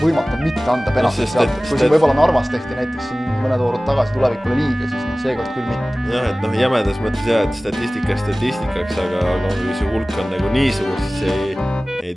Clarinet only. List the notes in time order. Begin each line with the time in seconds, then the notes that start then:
0.13 F5
0.27 G5
0.40 D#5 F5
0.56 F5
0.73 G5
1.10 G3
1.16 F3
1.47 G3
1.60 G#3
1.74 G3
2.04 B3
2.48 B3
2.57 C4
2.64 B3
2.98 C4
3.41 G#3
3.56 F3
3.88 G3
4.02 G#3
4.17 G3
4.45 B3
4.91 B3
5.29 D4
5.36 C4
5.81 G#3
5.96 B3
6.24 C4
6.39 D4
6.56 C4
7.01 B3
7.16 D4
7.74 B3
8.19 C4
8.36 F3
8.66 G3
8.81 G#3
8.96 G3
9.24 G#3
9.55 B3
9.85 G#3
10.05 G#3
10.13 G3
11.86 B4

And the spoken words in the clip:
võimatu on mitte anda penaltit sealt, et kui siin võib-olla Narvas tehti näiteks siin mõned voorud tagasi tulevikule liiga, siis noh, seekord küll mitte. jah, et noh, jämedas mõttes ja, et statistika statistikaks, aga aga kui see hulk on nagu nii suur, siis see ei, ei